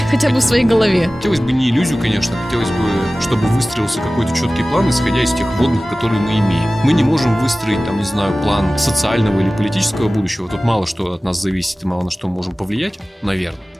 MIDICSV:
0, 0, Header, 1, 6, 480
1, 0, Start_track
1, 0, Key_signature, -1, "minor"
1, 0, Tempo, 541516
1, 1584, Time_signature, 4, 2, 24, 8
1, 7329, Tempo, 547445
1, 11609, End_track
2, 0, Start_track
2, 0, Title_t, "Violin"
2, 0, Program_c, 0, 40
2, 0, Note_on_c, 0, 81, 110
2, 577, Note_off_c, 0, 81, 0
2, 616, Note_on_c, 0, 81, 86
2, 855, Note_on_c, 0, 84, 87
2, 868, Note_off_c, 0, 81, 0
2, 1341, Note_off_c, 0, 84, 0
2, 1518, Note_on_c, 0, 81, 71
2, 1584, Note_on_c, 0, 82, 113
2, 1597, Note_off_c, 0, 81, 0
2, 3505, Note_off_c, 0, 82, 0
2, 3512, Note_on_c, 0, 83, 125
2, 5379, Note_off_c, 0, 83, 0
2, 5416, Note_on_c, 0, 81, 127
2, 6336, Note_off_c, 0, 81, 0
2, 6374, Note_on_c, 0, 81, 104
2, 7335, Note_on_c, 0, 79, 96
2, 7348, Note_off_c, 0, 81, 0
2, 7811, Note_off_c, 0, 79, 0
2, 7824, Note_on_c, 0, 77, 73
2, 8265, Note_off_c, 0, 77, 0
2, 9273, Note_on_c, 0, 77, 74
2, 9493, Note_off_c, 0, 77, 0
2, 11609, End_track
3, 0, Start_track
3, 0, Title_t, "Bandoneon"
3, 0, Program_c, 1, 23
3, 0, Note_on_c, 1, 64, 84
3, 0, Note_on_c, 1, 76, 108
3, 341, Note_off_c, 1, 64, 0
3, 370, Note_off_c, 1, 76, 0
3, 378, Note_on_c, 1, 64, 66
3, 383, Note_on_c, 1, 76, 89
3, 485, Note_off_c, 1, 64, 0
3, 489, Note_off_c, 1, 76, 0
3, 619, Note_on_c, 1, 61, 59
3, 627, Note_on_c, 1, 73, 79
3, 1068, Note_off_c, 1, 61, 0
3, 1072, Note_off_c, 1, 73, 0
3, 2064, Note_on_c, 1, 77, 96
3, 2071, Note_on_c, 1, 65, 74
3, 2289, Note_off_c, 1, 77, 0
3, 2294, Note_off_c, 1, 65, 0
3, 2305, Note_on_c, 1, 79, 105
3, 2310, Note_on_c, 1, 67, 76
3, 2756, Note_off_c, 1, 67, 0
3, 2788, Note_on_c, 1, 77, 96
3, 2798, Note_on_c, 1, 65, 78
3, 2801, Note_off_c, 1, 79, 0
3, 3011, Note_off_c, 1, 77, 0
3, 3017, Note_off_c, 1, 65, 0
3, 3031, Note_on_c, 1, 79, 102
3, 3042, Note_on_c, 1, 67, 79
3, 3252, Note_off_c, 1, 79, 0
3, 3258, Note_off_c, 1, 67, 0
3, 3266, Note_on_c, 1, 77, 98
3, 3276, Note_on_c, 1, 65, 82
3, 3488, Note_off_c, 1, 77, 0
3, 3493, Note_off_c, 1, 65, 0
3, 3504, Note_on_c, 1, 75, 94
3, 3518, Note_on_c, 1, 63, 78
3, 3726, Note_off_c, 1, 75, 0
3, 3733, Note_off_c, 1, 63, 0
3, 3738, Note_on_c, 1, 76, 102
3, 3754, Note_on_c, 1, 64, 79
3, 3847, Note_off_c, 1, 76, 0
3, 3858, Note_off_c, 1, 64, 0
3, 3980, Note_on_c, 1, 80, 107
3, 3996, Note_on_c, 1, 68, 86
3, 4202, Note_off_c, 1, 80, 0
3, 4206, Note_on_c, 1, 76, 112
3, 4210, Note_off_c, 1, 68, 0
3, 4229, Note_on_c, 1, 64, 85
3, 5132, Note_off_c, 1, 76, 0
3, 5143, Note_off_c, 1, 64, 0
3, 5158, Note_on_c, 1, 77, 111
3, 5183, Note_on_c, 1, 65, 82
3, 5608, Note_off_c, 1, 77, 0
3, 5621, Note_off_c, 1, 65, 0
3, 5632, Note_on_c, 1, 76, 107
3, 5652, Note_on_c, 1, 64, 84
3, 5974, Note_off_c, 1, 76, 0
3, 5985, Note_off_c, 1, 64, 0
3, 5999, Note_on_c, 1, 76, 104
3, 6019, Note_on_c, 1, 64, 82
3, 6055, Note_off_c, 1, 76, 0
3, 6071, Note_off_c, 1, 64, 0
3, 6120, Note_on_c, 1, 74, 93
3, 6141, Note_on_c, 1, 62, 65
3, 6230, Note_off_c, 1, 74, 0
3, 6247, Note_off_c, 1, 62, 0
3, 6355, Note_on_c, 1, 77, 104
3, 6375, Note_on_c, 1, 65, 82
3, 6697, Note_off_c, 1, 77, 0
3, 6708, Note_off_c, 1, 65, 0
3, 6718, Note_on_c, 1, 76, 99
3, 6732, Note_on_c, 1, 64, 78
3, 7066, Note_on_c, 1, 73, 81
3, 7067, Note_off_c, 1, 64, 0
3, 7086, Note_on_c, 1, 61, 70
3, 7097, Note_off_c, 1, 76, 0
3, 7198, Note_on_c, 1, 74, 97
3, 7200, Note_off_c, 1, 61, 0
3, 7203, Note_off_c, 1, 73, 0
3, 7222, Note_on_c, 1, 62, 80
3, 8737, Note_off_c, 1, 74, 0
3, 8749, Note_off_c, 1, 62, 0
3, 9266, Note_on_c, 1, 77, 85
3, 9489, Note_off_c, 1, 77, 0
3, 11609, End_track
4, 0, Start_track
4, 0, Title_t, "String section"
4, 0, Program_c, 2, 48
4, 0, Note_on_c, 2, 57, 100
4, 0, Note_on_c, 2, 61, 88
4, 0, Note_on_c, 2, 64, 99
4, 334, Note_off_c, 2, 57, 0
4, 336, Note_off_c, 2, 61, 0
4, 337, Note_off_c, 2, 64, 0
4, 366, Note_on_c, 2, 57, 87
4, 368, Note_on_c, 2, 61, 81
4, 371, Note_on_c, 2, 64, 95
4, 1060, Note_off_c, 2, 57, 0
4, 1061, Note_off_c, 2, 61, 0
4, 1062, Note_off_c, 2, 64, 0
4, 1094, Note_on_c, 2, 61, 74
4, 1095, Note_on_c, 2, 57, 82
4, 1099, Note_on_c, 2, 64, 86
4, 1301, Note_off_c, 2, 57, 0
4, 1301, Note_off_c, 2, 61, 0
4, 1303, Note_off_c, 2, 64, 0
4, 1573, Note_on_c, 2, 60, 79
4, 1575, Note_on_c, 2, 58, 91
4, 1575, Note_on_c, 2, 62, 101
4, 2267, Note_off_c, 2, 60, 0
4, 2268, Note_off_c, 2, 58, 0
4, 2268, Note_off_c, 2, 62, 0
4, 2301, Note_on_c, 2, 60, 80
4, 2302, Note_on_c, 2, 58, 89
4, 2304, Note_on_c, 2, 62, 104
4, 2989, Note_off_c, 2, 58, 0
4, 2989, Note_off_c, 2, 60, 0
4, 2990, Note_off_c, 2, 62, 0
4, 3014, Note_on_c, 2, 60, 79
4, 3015, Note_on_c, 2, 58, 84
4, 3019, Note_on_c, 2, 62, 96
4, 3222, Note_off_c, 2, 58, 0
4, 3222, Note_off_c, 2, 60, 0
4, 3224, Note_off_c, 2, 62, 0
4, 3500, Note_on_c, 2, 56, 94
4, 3500, Note_on_c, 2, 59, 90
4, 3503, Note_on_c, 2, 64, 101
4, 4181, Note_off_c, 2, 56, 0
4, 4181, Note_off_c, 2, 59, 0
4, 4182, Note_off_c, 2, 64, 0
4, 4219, Note_on_c, 2, 56, 89
4, 4219, Note_on_c, 2, 59, 80
4, 4222, Note_on_c, 2, 64, 95
4, 4899, Note_off_c, 2, 56, 0
4, 4900, Note_off_c, 2, 59, 0
4, 4901, Note_off_c, 2, 64, 0
4, 4930, Note_on_c, 2, 56, 91
4, 4932, Note_on_c, 2, 59, 80
4, 4936, Note_on_c, 2, 64, 95
4, 5133, Note_off_c, 2, 56, 0
4, 5134, Note_off_c, 2, 59, 0
4, 5136, Note_off_c, 2, 64, 0
4, 5406, Note_on_c, 2, 57, 92
4, 5411, Note_on_c, 2, 62, 89
4, 5413, Note_on_c, 2, 53, 105
4, 6090, Note_off_c, 2, 57, 0
4, 6093, Note_off_c, 2, 53, 0
4, 6093, Note_off_c, 2, 62, 0
4, 6125, Note_on_c, 2, 57, 86
4, 6128, Note_on_c, 2, 62, 77
4, 6131, Note_on_c, 2, 65, 86
4, 6329, Note_off_c, 2, 57, 0
4, 6330, Note_off_c, 2, 62, 0
4, 6332, Note_off_c, 2, 65, 0
4, 6367, Note_on_c, 2, 57, 89
4, 6369, Note_on_c, 2, 61, 82
4, 6371, Note_on_c, 2, 64, 93
4, 6571, Note_off_c, 2, 57, 0
4, 6571, Note_off_c, 2, 61, 0
4, 6572, Note_off_c, 2, 64, 0
4, 6845, Note_on_c, 2, 57, 82
4, 6847, Note_on_c, 2, 61, 79
4, 6850, Note_on_c, 2, 64, 88
4, 7050, Note_off_c, 2, 57, 0
4, 7051, Note_off_c, 2, 61, 0
4, 7053, Note_off_c, 2, 64, 0
4, 7332, Note_on_c, 2, 60, 98
4, 7332, Note_on_c, 2, 62, 86
4, 7334, Note_on_c, 2, 65, 107
4, 8014, Note_off_c, 2, 60, 0
4, 8014, Note_off_c, 2, 62, 0
4, 8015, Note_off_c, 2, 65, 0
4, 8047, Note_on_c, 2, 60, 85
4, 8049, Note_on_c, 2, 62, 74
4, 8052, Note_on_c, 2, 65, 99
4, 8741, Note_off_c, 2, 60, 0
4, 8742, Note_off_c, 2, 62, 0
4, 8743, Note_off_c, 2, 65, 0
4, 8775, Note_on_c, 2, 57, 80
4, 8775, Note_on_c, 2, 61, 77
4, 8781, Note_on_c, 2, 67, 91
4, 8983, Note_off_c, 2, 57, 0
4, 8984, Note_off_c, 2, 61, 0
4, 8986, Note_off_c, 2, 67, 0
4, 9258, Note_on_c, 2, 62, 57
4, 9259, Note_on_c, 2, 60, 56
4, 9259, Note_on_c, 2, 65, 64
4, 9462, Note_off_c, 2, 60, 0
4, 9462, Note_off_c, 2, 62, 0
4, 9463, Note_off_c, 2, 65, 0
4, 11609, End_track
5, 0, Start_track
5, 0, Title_t, "Upright piano"
5, 0, Program_c, 3, 0
5, 0, Note_on_c, 3, 33, 86
5, 0, Note_on_c, 3, 45, 94
5, 0, Note_on_c, 3, 52, 84
5, 0, Note_on_c, 3, 57, 74
5, 0, Note_on_c, 3, 61, 72
5, 0, Note_on_c, 3, 69, 89
5, 321, Note_off_c, 3, 52, 0
5, 326, Note_off_c, 3, 57, 0
5, 330, Note_off_c, 3, 33, 0
5, 331, Note_off_c, 3, 45, 0
5, 332, Note_off_c, 3, 61, 0
5, 339, Note_off_c, 3, 69, 0
5, 351, Note_on_c, 3, 52, 77
5, 369, Note_on_c, 3, 57, 75
5, 371, Note_on_c, 3, 28, 91
5, 375, Note_on_c, 3, 40, 88
5, 375, Note_on_c, 3, 61, 70
5, 391, Note_on_c, 3, 69, 93
5, 1053, Note_off_c, 3, 52, 0
5, 1061, Note_off_c, 3, 57, 0
5, 1063, Note_off_c, 3, 28, 0
5, 1064, Note_off_c, 3, 61, 0
5, 1065, Note_off_c, 3, 40, 0
5, 1072, Note_off_c, 3, 69, 0
5, 1087, Note_on_c, 3, 52, 74
5, 1089, Note_on_c, 3, 33, 88
5, 1094, Note_on_c, 3, 45, 88
5, 1094, Note_on_c, 3, 61, 64
5, 1094, Note_on_c, 3, 69, 81
5, 1096, Note_on_c, 3, 57, 63
5, 1297, Note_off_c, 3, 52, 0
5, 1298, Note_off_c, 3, 33, 0
5, 1300, Note_off_c, 3, 45, 0
5, 1300, Note_off_c, 3, 61, 0
5, 1300, Note_off_c, 3, 69, 0
5, 1301, Note_off_c, 3, 57, 0
5, 1396, Note_on_c, 3, 31, 56
5, 1460, Note_off_c, 3, 31, 0
5, 1462, Note_on_c, 3, 32, 65
5, 1509, Note_on_c, 3, 33, 73
5, 1523, Note_off_c, 3, 32, 0
5, 1563, Note_on_c, 3, 50, 74
5, 1572, Note_on_c, 3, 58, 73
5, 1577, Note_off_c, 3, 33, 0
5, 1579, Note_on_c, 3, 34, 86
5, 1582, Note_on_c, 3, 46, 89
5, 1586, Note_on_c, 3, 60, 68
5, 1600, Note_on_c, 3, 65, 85
5, 2262, Note_off_c, 3, 50, 0
5, 2266, Note_off_c, 3, 58, 0
5, 2270, Note_off_c, 3, 34, 0
5, 2271, Note_off_c, 3, 46, 0
5, 2273, Note_off_c, 3, 60, 0
5, 2280, Note_off_c, 3, 65, 0
5, 2286, Note_on_c, 3, 50, 75
5, 2300, Note_on_c, 3, 41, 100
5, 2300, Note_on_c, 3, 58, 75
5, 2301, Note_on_c, 3, 29, 94
5, 2311, Note_on_c, 3, 60, 77
5, 2319, Note_on_c, 3, 65, 94
5, 2981, Note_off_c, 3, 50, 0
5, 2988, Note_off_c, 3, 29, 0
5, 2988, Note_off_c, 3, 41, 0
5, 2988, Note_off_c, 3, 58, 0
5, 2994, Note_off_c, 3, 60, 0
5, 2998, Note_off_c, 3, 65, 0
5, 3024, Note_on_c, 3, 46, 92
5, 3024, Note_on_c, 3, 65, 80
5, 3025, Note_on_c, 3, 50, 77
5, 3026, Note_on_c, 3, 34, 82
5, 3027, Note_on_c, 3, 60, 72
5, 3028, Note_on_c, 3, 58, 66
5, 3227, Note_off_c, 3, 46, 0
5, 3227, Note_off_c, 3, 50, 0
5, 3227, Note_off_c, 3, 65, 0
5, 3228, Note_off_c, 3, 34, 0
5, 3228, Note_off_c, 3, 60, 0
5, 3229, Note_off_c, 3, 58, 0
5, 3326, Note_on_c, 3, 37, 64
5, 3386, Note_off_c, 3, 37, 0
5, 3391, Note_on_c, 3, 38, 69
5, 3448, Note_off_c, 3, 38, 0
5, 3449, Note_on_c, 3, 39, 82
5, 3495, Note_on_c, 3, 52, 92
5, 3503, Note_on_c, 3, 56, 75
5, 3507, Note_off_c, 3, 39, 0
5, 3513, Note_on_c, 3, 59, 77
5, 3515, Note_on_c, 3, 40, 92
5, 3528, Note_on_c, 3, 68, 85
5, 4182, Note_off_c, 3, 56, 0
5, 4186, Note_off_c, 3, 52, 0
5, 4187, Note_off_c, 3, 59, 0
5, 4188, Note_off_c, 3, 40, 0
5, 4195, Note_off_c, 3, 68, 0
5, 4204, Note_on_c, 3, 52, 80
5, 4214, Note_on_c, 3, 56, 77
5, 4216, Note_on_c, 3, 35, 98
5, 4219, Note_on_c, 3, 47, 95
5, 4225, Note_on_c, 3, 59, 78
5, 4241, Note_on_c, 3, 68, 87
5, 4892, Note_off_c, 3, 52, 0
5, 4897, Note_off_c, 3, 56, 0
5, 4898, Note_off_c, 3, 35, 0
5, 4900, Note_off_c, 3, 47, 0
5, 4903, Note_off_c, 3, 59, 0
5, 4911, Note_off_c, 3, 68, 0
5, 4934, Note_on_c, 3, 52, 94
5, 4938, Note_on_c, 3, 56, 71
5, 4939, Note_on_c, 3, 68, 86
5, 4941, Note_on_c, 3, 40, 93
5, 4942, Note_on_c, 3, 59, 67
5, 5137, Note_off_c, 3, 56, 0
5, 5138, Note_off_c, 3, 40, 0
5, 5138, Note_off_c, 3, 52, 0
5, 5138, Note_off_c, 3, 68, 0
5, 5139, Note_off_c, 3, 59, 0
5, 5239, Note_on_c, 3, 30, 64
5, 5295, Note_off_c, 3, 30, 0
5, 5296, Note_on_c, 3, 31, 67
5, 5349, Note_on_c, 3, 32, 90
5, 5354, Note_off_c, 3, 31, 0
5, 5394, Note_on_c, 3, 53, 77
5, 5405, Note_on_c, 3, 57, 76
5, 5409, Note_on_c, 3, 33, 89
5, 5410, Note_off_c, 3, 32, 0
5, 5412, Note_on_c, 3, 45, 97
5, 5415, Note_on_c, 3, 62, 78
5, 5433, Note_on_c, 3, 69, 88
5, 6084, Note_off_c, 3, 53, 0
5, 6090, Note_off_c, 3, 57, 0
5, 6091, Note_off_c, 3, 33, 0
5, 6093, Note_off_c, 3, 45, 0
5, 6095, Note_off_c, 3, 62, 0
5, 6104, Note_off_c, 3, 69, 0
5, 6122, Note_on_c, 3, 45, 96
5, 6123, Note_on_c, 3, 53, 84
5, 6124, Note_on_c, 3, 57, 77
5, 6124, Note_on_c, 3, 62, 78
5, 6125, Note_on_c, 3, 33, 95
5, 6128, Note_on_c, 3, 69, 92
5, 6327, Note_off_c, 3, 45, 0
5, 6328, Note_off_c, 3, 53, 0
5, 6328, Note_off_c, 3, 57, 0
5, 6328, Note_off_c, 3, 62, 0
5, 6329, Note_off_c, 3, 33, 0
5, 6330, Note_off_c, 3, 69, 0
5, 6353, Note_on_c, 3, 52, 81
5, 6356, Note_on_c, 3, 61, 72
5, 6358, Note_on_c, 3, 57, 79
5, 6360, Note_on_c, 3, 33, 93
5, 6361, Note_on_c, 3, 45, 92
5, 6361, Note_on_c, 3, 69, 94
5, 6563, Note_off_c, 3, 52, 0
5, 6565, Note_off_c, 3, 61, 0
5, 6566, Note_off_c, 3, 57, 0
5, 6567, Note_off_c, 3, 33, 0
5, 6567, Note_off_c, 3, 45, 0
5, 6568, Note_off_c, 3, 69, 0
5, 6835, Note_on_c, 3, 57, 69
5, 6836, Note_on_c, 3, 40, 88
5, 6836, Note_on_c, 3, 52, 81
5, 6840, Note_on_c, 3, 69, 80
5, 6841, Note_on_c, 3, 28, 93
5, 6841, Note_on_c, 3, 61, 72
5, 7045, Note_off_c, 3, 57, 0
5, 7046, Note_off_c, 3, 40, 0
5, 7046, Note_off_c, 3, 52, 0
5, 7048, Note_off_c, 3, 28, 0
5, 7048, Note_off_c, 3, 61, 0
5, 7048, Note_off_c, 3, 69, 0
5, 7146, Note_on_c, 3, 35, 59
5, 7206, Note_on_c, 3, 36, 69
5, 7209, Note_off_c, 3, 35, 0
5, 7265, Note_on_c, 3, 37, 82
5, 7269, Note_off_c, 3, 36, 0
5, 7317, Note_on_c, 3, 53, 80
5, 7328, Note_off_c, 3, 37, 0
5, 7329, Note_on_c, 3, 60, 66
5, 7334, Note_on_c, 3, 50, 90
5, 7337, Note_on_c, 3, 38, 84
5, 7338, Note_on_c, 3, 62, 73
5, 7347, Note_on_c, 3, 69, 80
5, 8006, Note_off_c, 3, 53, 0
5, 8012, Note_off_c, 3, 60, 0
5, 8015, Note_off_c, 3, 50, 0
5, 8016, Note_off_c, 3, 38, 0
5, 8017, Note_off_c, 3, 62, 0
5, 8021, Note_off_c, 3, 69, 0
5, 8030, Note_on_c, 3, 53, 79
5, 8044, Note_on_c, 3, 60, 71
5, 8052, Note_on_c, 3, 33, 89
5, 8052, Note_on_c, 3, 45, 97
5, 8062, Note_on_c, 3, 62, 70
5, 8069, Note_on_c, 3, 69, 89
5, 8732, Note_off_c, 3, 53, 0
5, 8739, Note_off_c, 3, 60, 0
5, 8743, Note_off_c, 3, 33, 0
5, 8743, Note_off_c, 3, 45, 0
5, 8748, Note_off_c, 3, 62, 0
5, 8751, Note_off_c, 3, 69, 0
5, 8784, Note_on_c, 3, 61, 66
5, 8785, Note_on_c, 3, 45, 81
5, 8785, Note_on_c, 3, 55, 73
5, 8785, Note_on_c, 3, 64, 69
5, 8786, Note_on_c, 3, 69, 83
5, 8787, Note_on_c, 3, 33, 83
5, 8988, Note_off_c, 3, 61, 0
5, 8988, Note_off_c, 3, 64, 0
5, 8989, Note_off_c, 3, 33, 0
5, 8989, Note_off_c, 3, 45, 0
5, 8989, Note_off_c, 3, 55, 0
5, 8989, Note_off_c, 3, 69, 0
5, 9272, Note_on_c, 3, 65, 54
5, 9275, Note_on_c, 3, 38, 57
5, 9278, Note_on_c, 3, 62, 55
5, 9279, Note_on_c, 3, 72, 62
5, 9470, Note_off_c, 3, 65, 0
5, 9471, Note_off_c, 3, 38, 0
5, 9473, Note_off_c, 3, 62, 0
5, 9473, Note_off_c, 3, 72, 0
5, 11609, End_track
6, 0, Start_track
6, 0, Title_t, "Double bass"
6, 0, Program_c, 4, 43
6, 0, Note_on_c, 4, 33, 114
6, 328, Note_off_c, 4, 33, 0
6, 357, Note_on_c, 4, 28, 108
6, 1055, Note_off_c, 4, 28, 0
6, 1088, Note_on_c, 4, 33, 89
6, 1297, Note_off_c, 4, 33, 0
6, 1326, Note_on_c, 4, 32, 68
6, 1569, Note_off_c, 4, 32, 0
6, 1574, Note_on_c, 4, 34, 102
6, 2267, Note_off_c, 4, 34, 0
6, 2293, Note_on_c, 4, 29, 111
6, 2985, Note_off_c, 4, 29, 0
6, 3019, Note_on_c, 4, 34, 99
6, 3224, Note_off_c, 4, 34, 0
6, 3264, Note_on_c, 4, 38, 74
6, 3487, Note_off_c, 4, 38, 0
6, 3493, Note_on_c, 4, 40, 112
6, 4177, Note_off_c, 4, 40, 0
6, 4216, Note_on_c, 4, 35, 115
6, 4898, Note_off_c, 4, 35, 0
6, 4934, Note_on_c, 4, 40, 110
6, 5135, Note_off_c, 4, 40, 0
6, 5179, Note_on_c, 4, 31, 77
6, 5406, Note_off_c, 4, 31, 0
6, 5411, Note_on_c, 4, 33, 124
6, 6093, Note_off_c, 4, 33, 0
6, 6124, Note_on_c, 4, 33, 107
6, 6328, Note_off_c, 4, 33, 0
6, 6367, Note_on_c, 4, 33, 106
6, 6570, Note_off_c, 4, 33, 0
6, 6844, Note_on_c, 4, 28, 96
6, 7050, Note_off_c, 4, 28, 0
6, 7087, Note_on_c, 4, 36, 74
6, 7323, Note_off_c, 4, 36, 0
6, 7328, Note_on_c, 4, 38, 111
6, 8012, Note_off_c, 4, 38, 0
6, 8043, Note_on_c, 4, 33, 106
6, 8739, Note_off_c, 4, 33, 0
6, 8779, Note_on_c, 4, 33, 88
6, 8985, Note_off_c, 4, 33, 0
6, 9271, Note_on_c, 4, 38, 62
6, 9469, Note_off_c, 4, 38, 0
6, 11609, End_track
0, 0, End_of_file